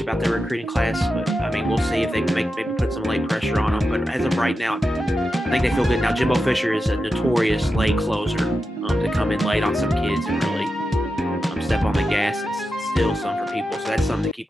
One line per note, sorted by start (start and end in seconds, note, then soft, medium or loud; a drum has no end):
0.00 0.29 G4 medium
0.00 closed hi-hat medium
0.11 0.21 G#1 medium
0.11 0.42 C4 medium
0.11 0.21 C4 medium
0.11 0.42 D#4 medium
0.11 0.42 F4 medium
0.11 0.42 A#4 loud
0.25 0.43 A#1 medium
0.25 snare loud
0.25 clap medium
0.25 closed hi-hat medium
0.38 0.47 A#3 medium
0.50 muted clean electric guitar stroke soft
0.50 closed hi-hat medium
0.63 0.72 D#4 medium
0.75 0.94 G#1 loud
0.75 0.87 C4 medium
0.75 0.87 D#4 medium
0.75 0.88 F4 medium
0.75 0.88 A#4 medium
0.75 0.84 C5 medium
0.75 kick loud
0.75 closed hi-hat medium
0.89 0.98 C4 medium
0.93 1.12 F5 loud
1.01 1.19 A#1 medium
1.01 1.19 C4 medium
1.01 1.19 D#4 medium
1.01 1.19 F4 medium
1.01 1.19 A#4 medium
1.01 kick loud
1.01 closed hi-hat medium
1.10 1.23 A#3 medium
1.10 1.29 D#5 medium
1.27 1.36 G#3 medium
1.27 1.45 F5 loud
1.27 snare loud
1.27 clap medium
1.27 closed hi-hat medium
1.39 1.48 G#1 medium
1.39 1.52 C4 medium
1.39 1.52 D#4 medium
1.39 1.51 F4 medium
1.39 1.52 A#4 medium
1.44 1.62 D#5 loud
1.52 1.61 D#2 medium
1.52 2.03 C#4 medium
1.52 2.03 F4 medium
1.52 2.03 G4 medium
1.52 2.03 C5 medium
1.52 muted clean electric guitar stroke soft
1.52 closed hi-hat medium
1.61 1.73 C#2 medium
1.61 1.77 G5 loud
1.65 1.74 C4 medium
1.77 2.04 D#2 loud
1.77 1.96 F5 loud
1.77 kick loud
1.77 closed hi-hat medium
1.90 muted clean electric guitar stroke soft
1.95 2.13 D#5 loud
2.03 2.12 A#3 medium
2.03 closed hi-hat medium
2.12 2.24 D#2 medium
2.12 2.25 C4 medium
2.12 2.45 C#4 medium
2.12 2.45 F4 medium
2.12 2.45 G4 medium
2.12 3.39 C5 medium
2.12 2.45 C5 medium
2.28 2.46 F2 medium
2.28 2.37 C#4 medium
2.28 snare loud
2.28 clap medium
2.28 closed hi-hat loud
2.53 muted clean electric guitar stroke soft
2.53 closed hi-hat medium
2.66 2.75 C#4 medium
2.78 2.91 C#4 medium
2.78 2.91 F4 medium
2.78 2.91 G4 medium
2.78 2.91 C5 loud
2.78 kick loud
2.78 closed hi-hat medium
2.92 3.01 C4 medium
3.04 3.22 D#2 medium
3.04 3.22 C#4 medium
3.04 3.22 F4 medium
3.04 3.22 G4 medium
3.04 3.23 C5 medium
3.04 muted clean electric guitar stroke soft
3.04 closed hi-hat medium
3.17 3.26 A#3 medium
3.30 snare loud
3.30 clap medium
3.30 closed hi-hat medium
3.42 3.51 C#2 medium
3.42 3.60 C#4 medium
3.42 3.60 F4 medium
3.42 3.60 G4 medium
3.42 3.60 C5 loud
3.55 3.64 C2 medium
3.55 3.64 C4 medium
3.55 kick medium
3.55 closed hi-hat medium
3.68 3.77 C#2 medium
3.68 3.77 D#4 medium
3.68 kick medium
3.80 4.08 D#2 loud
3.80 3.98 C#4 medium
3.80 3.90 D#4 medium
3.80 3.98 F4 medium
3.80 3.99 G4 medium
3.80 3.99 C5 loud
3.80 kick loud
3.80 closed hi-hat medium
4.06 muted clean electric guitar stroke soft
4.06 closed hi-hat medium
4.18 4.28 D#2 medium
4.18 4.49 C#4 medium
4.18 4.49 F4 medium
4.18 4.28 F4 medium
4.18 4.49 G4 medium
4.18 4.49 C5 loud
4.31 4.49 F2 medium
4.31 snare loud
4.31 clap medium
4.31 closed hi-hat loud
4.45 4.54 C4 medium
4.56 muted clean electric guitar stroke soft
4.56 open hi-hat medium
4.70 4.79 D#4 medium
4.82 5.00 D#2 medium
4.82 4.94 C#4 medium
4.82 4.94 F4 medium
4.82 4.94 G4 medium
4.82 4.94 A#4 medium
4.82 5.01 D#5 medium
4.82 kick loud
4.82 closed hi-hat medium
4.95 5.04 C#4 medium
4.95 closed hi-hat medium
5.00 5.16 G5 loud
5.07 5.26 F2 medium
5.07 5.25 C#4 medium
5.07 5.26 F4 medium
5.07 5.26 G4 medium
5.07 5.26 A#4 medium
5.07 kick loud
5.07 closed hi-hat medium
5.17 5.30 C4 medium
5.17 5.35 F5 medium
5.33 5.43 A#3 medium
5.33 5.50 G5 loud
5.33 snare loud
5.33 clap loud
5.33 closed hi-hat medium
5.45 5.55 D#2 medium
5.45 5.63 C#4 medium
5.45 5.64 F4 medium
5.45 5.64 G4 medium
5.45 5.64 C5 medium
5.51 5.58 F5 loud
5.59 5.68 F1 loud
5.59 muted clean electric guitar stroke soft
5.59 kick medium
5.59 closed hi-hat medium
5.67 5.80 G1 medium
5.67 5.83 G5 loud
5.72 5.81 C#4 medium
5.83 6.11 G#1 loud
5.83 9.62 G#3 medium
5.83 9.62 C4 medium
5.83 6.02 D#4 medium
5.83 6.02 F4 medium
5.83 9.62 F4 medium
5.83 6.02 A#4 medium
5.83 6.02 C5 medium
5.83 6.00 G#5 loud
5.83 kick loud
5.83 closed hi-hat medium
5.97 6.17 F5 loud
5.97 muted clean electric guitar stroke soft
6.10 6.19 A#3 medium
6.10 closed hi-hat medium
6.18 6.31 G#1 loud
6.18 6.52 D#4 medium
6.18 6.52 F4 medium
6.18 6.52 A#4 medium
6.18 7.41 C5 medium
6.22 6.31 C4 medium
6.22 6.52 D#5 medium
6.35 6.53 C2 medium
6.35 6.44 D#4 medium
6.35 snare loud
6.35 clap medium
6.35 closed hi-hat medium
6.60 muted clean electric guitar stroke soft
6.60 closed hi-hat medium
6.73 6.82 D#4 medium
6.85 6.97 D#4 medium
6.85 6.98 F4 medium
6.85 6.98 A#4 medium
6.85 6.98 C5 medium
6.85 kick loud
6.85 closed hi-hat medium
6.99 7.08 C4 medium
7.11 7.29 A#1 medium
7.11 7.29 D#4 medium
7.11 7.29 F4 medium
7.11 7.29 A#4 medium
7.11 7.29 C5 medium
7.11 muted clean electric guitar stroke soft
7.11 closed hi-hat medium
7.24 7.33 A#3 medium
7.37 snare loud
7.37 clap medium
7.37 closed hi-hat medium
7.49 7.58 G#1 medium
7.49 7.67 D#4 medium
7.49 7.67 F4 medium
7.49 7.67 A#4 medium
7.49 7.67 C5 loud
7.62 7.71 F1 medium
7.62 7.71 C4 medium
7.62 kick medium
7.62 closed hi-hat medium
7.75 7.84 G1 loud
7.75 7.84 G#3 medium
7.75 kick medium
7.87 8.15 G#1 loud
7.87 7.97 G#3 medium
7.87 8.05 D#4 medium
7.87 8.05 F4 medium
7.87 8.05 A#4 medium
7.87 8.06 C5 loud
7.87 kick loud
7.87 closed hi-hat medium
8.13 muted clean electric guitar stroke soft
8.13 closed hi-hat medium
8.25 8.35 G#1 medium
8.25 8.35 C4 medium
8.25 8.55 D#4 loud
8.25 8.55 F4 medium
8.25 8.56 A#4 medium
8.25 8.56 C5 loud
8.38 8.56 A#1 medium
8.38 snare loud
8.38 clap medium
8.38 closed hi-hat loud
8.51 8.60 A#3 medium
8.63 muted clean electric guitar stroke soft
8.63 closed hi-hat medium
8.77 8.86 D#4 medium
8.89 9.07 G#1 loud
8.89 9.01 D#4 medium
8.89 9.01 F4 medium
8.89 9.01 A#4 medium
8.89 9.08 A#4 medium
8.89 9.01 C5 medium
8.89 kick loud
8.89 closed hi-hat medium
9.02 9.11 C4 medium
9.07 9.25 D#5 loud
9.14 9.33 A#1 medium
9.14 9.32 D#4 medium
9.14 9.32 F4 medium
9.14 9.33 A#4 medium
9.14 9.33 D#5 medium
9.14 kick loud
9.14 closed hi-hat medium
9.23 9.36 A#3 medium
9.23 9.42 C5 medium
9.40 9.49 G#3 medium
9.40 9.57 D#5 loud
9.40 snare loud
9.40 clap medium
9.40 closed hi-hat medium
9.52 9.62 G#1 medium
9.52 9.65 D#4 medium
9.52 9.64 F4 medium
9.52 9.65 A#4 medium
9.52 9.66 C5 medium
9.57 9.76 C5 loud
9.65 9.75 D#2 medium
9.65 11.92 G3 medium
9.65 10.16 C#4 medium
9.65 11.92 C#4 medium
9.65 11.92 D#4 medium
9.65 10.16 F4 medium
9.65 10.16 G4 medium
9.65 9.72 B4 medium
9.65 muted clean electric guitar stroke soft
9.65 closed hi-hat medium
9.71 10.19 C5 medium
9.71 9.93 D#5 loud
9.78 9.91 C#2 loud
9.78 9.87 C4 medium
9.91 10.18 D#2 loud
9.91 10.10 F5 loud
9.91 kick loud
9.91 closed hi-hat medium
10.04 muted clean electric guitar stroke soft
10.09 10.25 C6 loud
10.16 10.25 A#3 medium
10.16 closed hi-hat medium
10.26 10.38 D#2 loud
10.26 10.59 C#4 medium
10.26 10.38 C#4 medium
10.26 10.59 F4 medium
10.26 10.59 G4 medium
10.26 10.59 C5 medium
10.26 11.48 A#5 loud
10.41 10.60 G2 medium
10.41 10.51 D#4 loud
10.41 snare loud
10.41 clap medium
10.41 closed hi-hat loud
10.66 muted clean electric guitar stroke soft
10.66 closed hi-hat medium
10.80 10.89 D#4 medium
10.92 11.04 C#4 medium
10.92 11.04 F4 medium
10.92 11.05 G4 medium
10.92 11.05 A#4 medium
10.92 kick loud
10.92 closed hi-hat medium
11.05 11.14 C#4 medium
11.17 11.36 F2 medium
11.17 11.36 C#4 medium
11.17 11.36 F4 medium
11.17 11.36 G4 medium
11.17 11.36 C5 loud
11.17 muted clean electric guitar stroke soft
11.17 closed hi-hat medium
11.31 11.40 C4 medium
11.44 muted clean electric guitar stroke soft
11.44 snare loud
11.44 clap medium
11.44 closed hi-hat medium
11.55 11.65 D#2 medium
11.55 11.74 C#4 medium
11.55 11.74 F4 medium
11.55 11.74 G4 medium
11.55 11.74 C5 medium
11.69 11.78 F1 loud
11.69 11.78 C#4 medium
11.69 11.81 G5 loud
11.69 kick medium
11.69 closed hi-hat medium
11.81 11.90 G1 loud
11.81 11.91 A#3 medium
11.81 kick loud
11.94 12.12 G#1 loud
11.94 13.96 G#3 medium
11.94 12.11 C4 loud
11.94 13.96 C4 medium
11.94 12.11 D#4 loud
11.94 12.11 G4 loud
11.94 13.96 G4 loud
11.94 12.12 A#4 loud
11.94 12.07 G#5 loud
11.94 kick loud
11.94 snare loud
11.94 crash medium
12.08 12.23 F5 loud
12.21 12.48 G5 loud
12.46 12.58 A#5 loud
12.59 12.64 G#5 medium
12.72 12.98 C6 medium
12.96 13.13 G#1 loud
12.96 13.13 C4 medium
12.96 13.13 D#4 loud
12.96 13.13 G4 loud
12.96 13.13 A#4 loud
12.96 13.11 A#5 loud
12.96 kick loud
12.96 snare loud
12.96 crash medium
13.09 13.24 G5 medium
13.22 13.62 F5 loud
13.48 clap medium
13.60 13.98 G5 medium
13.73 clap medium
13.86 clap medium
13.97 14.25 G#1 loud
13.97 14.31 G#3 medium
13.97 14.09 C4 medium
13.97 14.31 C4 medium
13.97 14.10 D#4 medium
13.97 14.31 F4 medium
13.97 14.10 F4 medium
13.97 14.10 A#4 medium
13.97 kick loud
13.97 closed hi-hat loud
13.97 crash loud
14.23 14.31 C4 medium
14.23 14.31 D#4 medium
14.23 14.31 F4 medium
14.23 14.31 A#4 loud
14.23 closed hi-hat medium